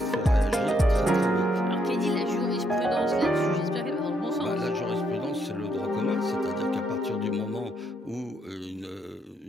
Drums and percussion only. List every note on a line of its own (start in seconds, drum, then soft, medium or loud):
0.14 cross-stick medium
0.26 kick loud
0.26 shaker medium
0.41 shaker medium
0.53 cross-stick medium
0.53 shaker medium
0.68 shaker medium
0.79 kick loud
0.79 shaker medium
0.95 shaker soft
1.07 shaker medium
1.22 shaker soft